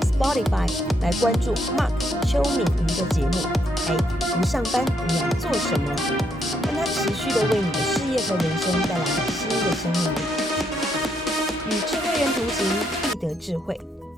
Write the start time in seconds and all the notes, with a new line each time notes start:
Already playing: C3 F3 G#3 D#4 F4, riser
0.02 C5, kick, closed hi-hat
0.13 C#4 D#4 C#5, closed hi-hat
0.24 F1 D#4, open hi-hat
0.35 F1 D#4 C5 D#5, closed hi-hat
0.46 D#4, kick, closed hi-hat
0.57 D#4, closed hi-hat
0.68 F1 D#4 C5 D#5, open hi-hat
0.79 F1 D#4, closed hi-hat
0.90 D#4, kick, closed hi-hat
1.01 F2 C5, closed hi-hat
1.12 D#4, open hi-hat
1.23 F1 D#4, closed hi-hat
1.34 F4 C5 F5, kick, closed hi-hat
1.45 D#4, closed hi-hat
1.56 F1 D#4, open hi-hat
1.67 F1 F4 C5 F5, closed hi-hat
1.78 D#4, kick, closed hi-hat
1.89 D#4 D#5, closed hi-hat
2.00 F1 C5, open hi-hat
2.11 F1 D#4 F4 F5, closed hi-hat
2.22 kick, closed hi-hat
2.34 C5, closed hi-hat
2.44 F1 D#4 F4 F5, open hi-hat
2.56 F1 D#4, closed hi-hat
2.67 C5, kick, closed hi-hat
2.78 F2 D#4, closed hi-hat
2.89 D#4, open hi-hat
3.00 F1 C5, closed hi-hat
3.11 C#3 A#3 C4 F4 F5, kick, closed hi-hat
3.22 F4, closed hi-hat
3.33 A#1 C#5, open hi-hat
3.44 A#1 F4 F5, closed hi-hat
3.55 F4, kick, closed hi-hat
3.66 D#4 C#5 D#5, closed hi-hat
3.77 A#1 F4, open hi-hat
3.88 A#1 F4 F5, closed hi-hat
3.99 C#5, kick, closed hi-hat
4.10 F4, closed hi-hat
4.21 A#1 F4 F5, open hi-hat
4.32 A#1 C#5, closed hi-hat
4.43 F4, kick, closed hi-hat
4.54 A#2 F4, closed hi-hat
4.65 C#5, open hi-hat
4.76 A#1 F4, closed hi-hat
4.87 F4 F5, kick, closed hi-hat
4.98 C#5, closed hi-hat
5.09 A#1 F4, open hi-hat
5.20 A#1 F4 F5, closed hi-hat
5.31 C#5, kick, closed hi-hat
5.42 D#4 F4 D#5, closed hi-hat
5.53 A#1 F4, open hi-hat
5.64 A#1 F4 C#5 F5, closed hi-hat
5.75 F4, kick, closed hi-hat
5.86 F4, closed hi-hat
5.97 A#1 G4 C#5 G5, open hi-hat
6.08 A#1 F4, closed hi-hat
6.20 F4, kick, closed hi-hat
6.31 F2 C#5, closed hi-hat
6.42 F4, open hi-hat
6.53 A#1 F4, closed hi-hat
6.64 A#2 D#3 G3 D#4 G4 D#5 G5, kick, snare, closed hi-hat
6.75 D#4, closed hi-hat
6.86 D#2 D#4, open hi-hat
6.97 D#2 G4 D#5 G5, closed hi-hat
7.08 kick, snare, closed hi-hat
7.19 D#4 F4 F5, closed hi-hat
7.30 D#2 D#5, open hi-hat
7.41 D#2 D#4 G4 G5, closed hi-hat, mid tom
7.52 kick, snare, closed hi-hat
7.63 D#5, closed hi-hat
7.74 D#2 D#4 G4 G5, open hi-hat, mid tom
7.85 D#2 D#4, closed hi-hat
7.96 D#5, kick, snare, closed hi-hat
8.07 D#1 D#4, closed hi-hat
8.18 D#4, open hi-hat
8.29 D#2 D#5, closed hi-hat
8.40 D#4 G4 G5, kick, snare, closed hi-hat
8.51 D#4, closed hi-hat
8.62 D#2 D#5, open hi-hat
8.73 D#2 D#4 G4 G5, closed hi-hat
8.84 D#4, kick, snare, closed hi-hat
8.95 F4 D#5 F5, closed hi-hat, mid tom
9.06 D#2 D#4, open hi-hat
9.17 D#2 D#4 G4 G5, closed hi-hat, mid tom
9.28 D#5, kick, snare, closed hi-hat
9.39 D#4, closed hi-hat
9.50 D#2 D#4 G4 G5, open hi-hat, mid tom
9.61 D#2 D#5, closed hi-hat, mid tom
9.72 D#4, kick, snare, closed hi-hat
9.83 D#1 D#4, closed hi-hat
9.94 D#5, open hi-hat
10.05 D#2 D#4, closed hi-hat
10.16 D#4 D#5, kick, snare, closed hi-hat
10.28 D#5, closed hi-hat
10.38 D#2 D#4, snare, open hi-hat
10.50 D#2 D#4 D#5, closed hi-hat
10.61 D#5, kick, snare, closed hi-hat
10.72 C#4 D#4 C#5, closed hi-hat
10.83 D#2 D#4, snare, open hi-hat
10.94 D#2 D#4 D#5, closed hi-hat, mid tom
11.05 D#4, kick, snare, closed hi-hat
11.16 D#4, closed hi-hat
11.27 D#2 D#4 D#5, snare, open hi-hat, mid tom
11.38 D#2 D#4, closed hi-hat
11.49 kick, snare, closed hi-hat
11.60 D#5, closed hi-hat
11.71 D#4, snare, open hi-hat
11.82 D#2 D#4, closed hi-hat
11.93 G#2 C#3 F3 C#4 F4 F5, kick, snare, closed hi-hat
12.04 F4, snare, closed hi-hat
12.15 C#2 F4, snare, open hi-hat
12.26 C#2 F4 F5, snare, closed hi-hat
12.37 F4, kick, snare, closed hi-hat
12.48 D#4 F4 D#5, snare, closed hi-hat, mid tom
12.59 C#2 F5, snare, open hi-hat
12.70 C#2 F4 F5, snare, closed hi-hat, mid tom
12.81 F4, kick, snare, closed hi-hat
12.92 F5, snare, closed hi-hat
13.03 C#2 D#4 D#5 G#5, snare, open hi-hat, mid tom